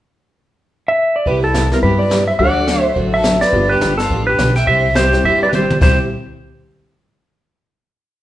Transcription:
0.88 1.16 E5 medium
1.16 1.27 D5 medium
1.25 1.71 C2 medium
1.25 1.45 C3 medium
1.25 1.45 G3 soft
1.25 1.45 B3 medium
1.25 1.46 E4 medium
1.25 1.43 G4 medium
1.25 1.46 G4 soft
1.25 1.43 B4 medium
1.25 brush sweep soft
1.25 kick soft
1.41 1.70 E4 medium
1.41 1.72 A4 medium
1.54 1.65 C3 medium
1.54 1.65 G3 medium
1.54 1.65 B3 medium
1.54 1.66 E4 medium
1.54 1.65 G4 medium
1.54 snare medium
1.54 hi-hat pedal medium
1.72 2.09 G3 medium
1.72 2.09 B3 medium
1.72 2.09 C4 medium
1.72 2.09 E4 medium
1.72 1.77 F4 medium
1.72 1.78 A#4 medium
1.72 snare soft
1.83 2.28 G2 medium
1.83 2.02 C3 medium
1.83 2.02 G3 medium
1.83 2.02 B3 medium
1.83 2.02 E4 medium
1.83 2.02 G4 medium
1.83 1.99 G4 medium
1.83 2.00 B4 medium
1.83 brush sweep medium
1.83 kick soft
1.99 2.27 B4 medium
1.99 2.27 D5 medium
2.10 2.21 C3 medium
2.10 2.21 G3 medium
2.10 2.22 B3 medium
2.10 2.22 E4 medium
2.10 2.22 G4 medium
2.10 snare medium
2.10 hi-hat pedal medium
2.28 2.34 C5 medium
2.28 2.33 E5 medium
2.38 2.85 D2 medium
2.38 2.58 D3 medium
2.38 2.58 F#3 soft
2.38 3.18 F#3 medium
2.38 2.58 A3 medium
2.38 3.18 A3 medium
2.38 2.58 D4 medium
2.38 3.18 D4 medium
2.38 2.58 F#4 medium
2.38 3.18 F#4 medium
2.38 2.93 D5 medium
2.38 2.80 F#5 loud
2.38 brush sweep soft
2.38 kick soft
2.67 2.78 D3 medium
2.67 2.78 F#3 medium
2.67 2.78 A3 medium
2.67 2.78 D4 medium
2.67 2.78 F#4 medium
2.67 snare medium
2.67 hi-hat pedal soft
2.80 2.92 E5 loud
2.95 3.42 A1 medium
2.95 3.15 D3 medium
2.95 3.15 F#3 medium
2.95 3.15 A3 medium
2.95 3.15 D4 medium
2.95 3.16 F#4 medium
2.95 brush sweep soft
2.95 kick soft
3.14 3.40 A4 medium
3.14 3.43 E5 medium
3.23 3.34 D3 medium
3.23 3.35 F#3 medium
3.23 3.35 A3 medium
3.23 3.35 D4 medium
3.23 3.35 F#4 medium
3.23 snare medium
3.23 hi-hat pedal medium
3.41 3.68 B4 medium
3.41 3.71 D5 loud
3.41 snare soft
3.53 3.76 G1 medium
3.53 3.72 D3 soft
3.53 3.72 F3 soft
3.53 4.32 G3 medium
3.53 4.32 B3 medium
3.53 3.72 B3 medium
3.53 4.32 D4 medium
3.53 3.72 D4 medium
3.53 4.32 F4 medium
3.53 3.72 G4 medium
3.53 brush sweep medium
3.53 kick soft
3.69 3.97 G4 medium
3.69 3.97 B4 medium
3.81 4.05 G1 medium
3.81 3.92 D3 medium
3.81 3.92 F3 medium
3.81 3.92 B3 medium
3.81 3.93 D4 medium
3.81 3.93 G4 medium
3.81 snare medium
3.81 hi-hat pedal medium
3.98 4.26 F4 medium
3.98 4.26 A4 medium
3.98 snare soft
4.10 4.34 A1 medium
4.10 4.29 D3 soft
4.10 4.29 F3 medium
4.10 4.30 B3 medium
4.10 4.30 D4 medium
4.10 4.30 G4 medium
4.10 brush sweep soft
4.10 kick soft
4.27 4.54 G4 medium
4.27 4.53 B4 loud
4.39 4.63 B1 medium
4.39 4.50 D3 medium
4.39 4.50 F3 medium
4.39 4.50 B3 medium
4.39 4.50 D4 medium
4.39 4.50 G4 medium
4.39 snare medium
4.39 hi-hat pedal medium
4.55 4.67 E5 medium
4.55 4.68 G5 medium
4.55 snare soft
4.67 5.13 C2 medium
4.67 4.86 C3 medium
4.67 4.87 G3 medium
4.67 4.86 C4 medium
4.67 4.87 E4 medium
4.67 4.87 G4 medium
4.67 4.94 C5 medium
4.67 4.97 E5 loud
4.67 brush sweep soft
4.67 kick soft
4.95 5.07 C3 medium
4.95 5.07 G3 medium
4.95 5.07 C4 medium
4.95 5.07 E4 medium
4.95 5.22 G4 medium
4.95 5.07 G4 medium
4.95 5.25 C5 medium
4.95 snare medium
4.95 hi-hat pedal medium
5.13 5.51 G3 medium
5.13 5.51 C4 medium
5.13 5.51 E4 medium
5.13 5.51 G4 medium
5.13 snare soft
5.24 5.70 G1 medium
5.24 5.44 C3 medium
5.24 5.44 G3 medium
5.24 5.44 C4 medium
5.24 5.44 E4 medium
5.24 5.45 G4 medium
5.24 5.44 C5 medium
5.24 5.42 E5 loud
5.24 brush sweep medium
5.24 kick soft
5.42 5.48 B4 medium
5.42 5.49 D5 medium
5.49 5.64 C3 medium
5.49 5.64 C4 medium
5.49 5.55 G4 medium
5.49 5.53 B4 medium
5.49 hi-hat pedal medium
5.49 mid tom soft
5.53 5.64 G3 medium
5.53 5.64 E4 medium
5.53 5.64 G4 medium
5.53 5.77 G4 medium
5.53 5.77 C5 medium
5.70 mid tom medium
5.81 5.97 C2 medium
5.81 5.95 C3 medium
5.81 5.97 G3 medium
5.81 5.95 G3 medium
5.81 5.97 C4 medium
5.81 5.95 C4 medium
5.81 5.95 E4 medium
5.81 5.97 E4 medium
5.81 5.97 G4 medium
5.81 5.98 G4 medium
5.81 5.96 G4 medium
5.81 5.98 C5 medium
5.81 kick medium
5.81 snare medium
5.81 crash medium

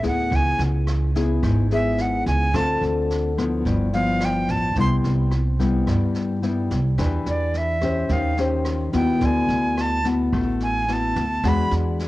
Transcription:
0.00 0.29 D2 medium
0.00 0.29 A2 medium
0.00 1.10 B3 medium
0.00 1.10 E4 medium
0.00 1.10 G#4 medium
0.00 kick soft
0.00 snare soft
0.07 0.37 F#5 medium
0.30 0.57 C#2 medium
0.30 1.39 C#3 medium
0.30 kick medium
0.30 snare soft
0.36 0.61 G#5 medium
0.59 1.38 C#2 medium
0.59 snare soft
0.87 cross-stick medium
0.87 snare soft
1.15 1.66 B3 medium
1.15 1.66 E4 medium
1.15 1.66 G#4 medium
1.15 kick soft
1.15 snare soft
1.43 2.22 G#1 medium
1.43 2.51 G#2 medium
1.43 kick medium
1.43 cross-stick medium
1.43 snare soft
1.71 2.50 B3 medium
1.71 2.50 E4 medium
1.71 2.50 G#4 medium
1.71 2.03 E5 medium
1.71 snare soft
1.98 2.27 F#5 medium
1.98 snare soft
2.26 2.52 C#2 medium
2.26 2.57 G#5 medium
2.26 kick soft
2.26 snare soft
2.53 2.80 D2 loud
2.53 3.62 D3 medium
2.53 3.32 C4 medium
2.53 3.33 F4 medium
2.53 3.33 A4 medium
2.53 2.82 A5 medium
2.53 kick medium
2.53 cross-stick medium
2.53 snare soft
2.81 3.61 D2 medium
2.81 snare soft
3.10 snare soft
3.38 3.88 F3 medium
3.38 3.89 B3 medium
3.38 3.89 E4 medium
3.38 kick soft
3.38 cross-stick medium
3.38 snare soft
3.65 4.44 G1 medium
3.65 4.74 G2 medium
3.65 kick medium
3.65 snare soft
3.93 4.72 F3 medium
3.93 4.72 B3 medium
3.93 4.72 E4 medium
3.93 4.26 F5 medium
3.93 snare soft
4.20 cross-stick medium
4.20 snare soft
4.25 4.52 G5 medium
4.48 4.74 A1 medium
4.48 4.77 A5 medium
4.48 kick soft
4.48 snare soft
4.75 5.02 C2 medium
4.75 5.85 C3 soft
4.75 5.32 G3 medium
4.75 5.32 B3 medium
4.75 5.32 E4 medium
4.75 kick medium
4.75 snare soft
4.80 4.95 C6 medium
5.04 5.83 C2 medium
5.04 snare soft
5.31 cross-stick soft
5.31 snare soft
5.59 6.38 G3 medium
5.59 6.38 B3 medium
5.59 6.38 E4 medium
5.59 kick soft
5.59 snare soft
5.87 6.95 G2 medium
5.87 6.67 G2 medium
5.87 kick medium
5.87 cross-stick medium
5.87 snare soft
6.15 snare soft
6.42 6.78 G3 medium
6.42 6.79 B3 soft
6.42 6.79 E4 soft
6.42 snare soft
6.71 6.96 C2 medium
6.71 kick soft
6.71 snare soft
6.98 7.24 E2 medium
6.98 8.07 E3 medium
6.98 7.77 D4 medium
6.98 7.77 G4 medium
6.98 7.77 B4 medium
6.98 kick medium
6.98 cross-stick medium
6.98 snare soft
7.26 8.05 E2 medium
7.26 7.59 D5 medium
7.26 snare soft
7.54 8.14 E5 medium
7.54 snare soft
7.82 8.33 C#4 medium
7.82 8.33 G4 medium
7.82 8.33 C5 medium
7.82 kick soft
7.82 cross-stick medium
7.82 snare soft
8.09 8.89 D#2 medium
8.09 9.18 D#3 medium
8.09 8.39 F5 medium
8.09 kick medium
8.09 snare soft
8.37 8.89 C#4 soft
8.37 8.89 G4 medium
8.37 8.90 C5 medium
8.37 snare soft
8.65 cross-stick medium
8.65 snare soft
8.93 9.19 D#2 medium
8.93 10.00 B3 medium
8.93 10.00 E4 medium
8.93 10.01 F#4 medium
8.93 9.27 G5 medium
8.93 kick soft
8.93 snare soft
9.21 9.47 D2 medium
9.21 10.30 D3 medium
9.21 kick medium
9.21 snare soft
9.25 9.82 G#5 medium
9.49 10.28 D2 medium
9.49 snare soft
9.78 10.06 A5 medium
9.78 cross-stick medium
9.78 snare soft
10.05 10.84 B3 medium
10.05 10.84 E4 medium
10.05 10.84 F#4 medium
10.05 kick soft
10.05 snare soft
10.32 11.12 A1 medium
10.32 11.41 A3 medium
10.32 kick medium
10.32 cross-stick medium
10.32 snare soft
10.60 10.94 G#5 medium
10.60 snare soft
10.88 11.24 B3 soft
10.88 11.24 E4 soft
10.88 11.24 F#4 medium
10.88 snare soft
10.93 11.50 A5 medium
11.16 11.42 D2 medium
11.16 kick soft
11.16 snare soft
11.44 11.69 E2 loud
11.44 12.08 E3 medium
11.44 12.08 G#3 soft
11.44 12.08 D4 medium
11.44 12.08 F#4 medium
11.44 kick medium
11.44 cross-stick medium
11.44 snare soft
11.48 11.74 B5 medium
11.71 12.08 E2 medium
11.71 snare soft
11.99 snare soft

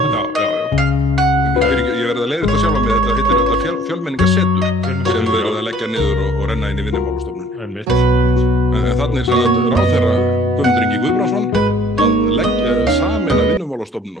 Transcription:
0.00 0.12 A#1 medium
0.00 0.54 D#4 soft
0.00 0.54 F#4 soft
0.00 0.55 A#4 medium
0.00 0.29 C#5 medium
0.35 0.76 D#5 loud
0.72 1.83 C#2 medium
0.72 1.54 C#3 medium
0.78 0.88 F5 loud
1.18 1.60 F#5 loud
1.56 2.25 C#4 medium
1.56 2.26 F4 soft
1.56 2.25 B4 medium
1.61 2.48 F5 medium
2.42 3.58 G#1 medium
2.42 3.28 G#3 medium
2.48 2.52 C#5 medium
2.55 2.59 C#5 medium
2.63 2.67 C#5 medium
2.69 2.74 C#5 soft
2.75 2.80 C#5 soft
2.83 2.88 C#5 soft
2.90 2.95 C#5 medium
2.97 3.02 C#5 soft
3.03 3.08 C#5 soft
3.09 3.15 C#5 soft
3.17 3.23 C#5 medium
3.25 3.31 C#5 soft
3.30 4.01 C#4 soft
3.30 4.02 F4 soft
3.30 4.02 B4 medium
3.30 3.37 C#5 medium
3.38 3.45 C#5 medium
3.46 3.53 C#5 medium
3.54 3.60 C#5 medium
3.61 3.67 C#5 medium
4.19 5.36 F#2 medium
4.19 5.04 F#3 medium
4.19 4.61 C#5 medium
4.62 4.68 D#5 medium
4.83 5.05 F5 medium
5.05 5.79 F4 soft
5.05 5.80 F#4 soft
5.05 5.79 A#4 soft
5.05 5.12 C#5 medium
5.26 5.72 C#5 medium
5.73 5.96 B4 medium
5.96 7.23 C#2 medium
5.96 6.90 C#3 medium
5.96 6.89 A#4 medium
6.93 7.70 F4 soft
6.93 7.71 F#4 soft
6.93 7.71 A#4 soft
7.86 9.29 B1 medium
7.86 11.49 B2 medium
7.86 8.77 F#3 medium
7.86 8.79 B4 loud
8.36 8.81 F#4 soft
8.83 9.27 B3 medium
9.28 9.59 F#2 medium
9.28 9.37 A#3 medium
9.28 9.72 F#4 soft
9.28 9.36 C#5 medium
9.36 9.42 B3 medium
9.36 9.43 D#5 medium
9.44 9.73 A#3 medium
9.44 9.76 C#5 medium
9.72 10.91 F#2 medium
9.72 10.17 B3 medium
9.72 10.60 B3 medium
9.77 10.68 D#5 medium
10.18 10.62 F#4 medium
10.63 11.07 B3 medium
10.63 11.28 D#4 medium
10.63 11.27 F#5 medium
11.09 11.52 F#4 medium
11.52 12.86 G#1 medium
11.52 12.42 G#3 medium
11.52 11.67 G#3 medium
11.52 11.67 B4 medium
11.98 12.41 A#3 medium
11.98 12.41 D#4 soft
11.98 12.39 C#5 medium
12.44 12.86 G#3 medium
12.44 12.84 B3 medium
12.44 12.88 D#5 medium
12.86 13.15 D#2 medium
12.86 13.27 C#4 medium
12.86 13.30 D#4 soft
12.86 13.31 F5 medium
13.30 13.57 D#2 loud
13.30 13.57 G#3 medium
13.30 13.57 B3 medium
13.30 13.57 D#5 medium

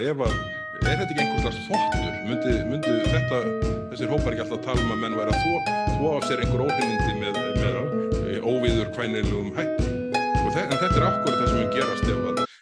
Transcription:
0.25 kick medium
0.30 0.86 D#5 medium
0.81 1.33 B2 medium
0.81 kick medium
0.85 1.18 F#5 medium
1.18 3.05 A3 soft
1.18 1.70 G5 medium
1.38 1.90 D#3 medium
1.38 kick medium
1.74 2.30 D#4 medium
1.74 1.92 A5 medium
1.92 2.47 F#2 medium
1.92 2.80 F#5 medium
1.92 kick medium
2.32 2.85 D#4 medium
2.50 3.03 D#3 medium
2.50 kick medium
2.83 3.05 D#4 medium
2.83 3.03 D#5 medium
3.04 3.59 B2 medium
3.04 4.14 D#5 medium
3.04 kick medium
3.42 5.30 A3 soft
3.62 4.16 D#3 medium
3.62 kick medium
3.99 5.10 D#4 soft
4.18 4.71 F#2 medium
4.18 kick medium
4.54 5.29 F#4 medium
4.74 5.27 D#3 medium
4.74 5.29 D#5 medium
4.74 kick medium
5.11 5.30 D#4 medium
5.31 5.84 E2 medium
5.31 5.65 G5 medium
5.31 kick medium
5.66 7.54 G#3 medium
5.66 6.24 G#5 medium
5.87 6.40 E3 medium
5.87 kick medium
6.22 7.35 B3 soft
6.22 6.71 E5 medium
6.43 6.96 B2 medium
6.43 kick medium
6.69 6.78 G5 medium
6.80 7.54 G#4 medium
6.80 7.38 G#5 loud
6.99 7.52 E3 medium
6.99 kick medium
7.34 8.46 B3 medium
7.34 9.54 D#5 medium
7.56 8.08 B2 medium
7.56 kick medium
7.92 9.78 A3 medium
8.12 8.64 D#3 medium
8.12 kick medium
8.47 9.57 D#4 medium
8.68 9.20 F#2 medium
8.68 kick medium
9.02 9.77 F#4 medium
9.23 9.76 D#3 medium
9.23 kick medium
9.58 9.77 D#4 medium
9.78 10.31 E2 medium
9.78 11.27 B3 medium
9.78 kick medium
10.12 12.37 G#4 medium
10.12 10.66 G#5 medium
10.34 10.87 E3 medium
10.34 kick medium
10.71 11.23 E5 medium
10.90 11.44 B2 medium
10.90 11.48 G#3 medium
10.90 kick medium
11.27 11.83 B3 medium
11.27 11.81 E5 loud
11.47 12.00 E3 medium
11.47 12.46 G#3 medium
11.47 kick medium
11.81 12.04 B3 medium
11.81 12.34 D5 medium
12.03 12.46 E2 medium
12.03 12.46 B3 medium
12.03 kick medium
12.37 12.46 G#4 medium
12.37 12.46 E5 medium

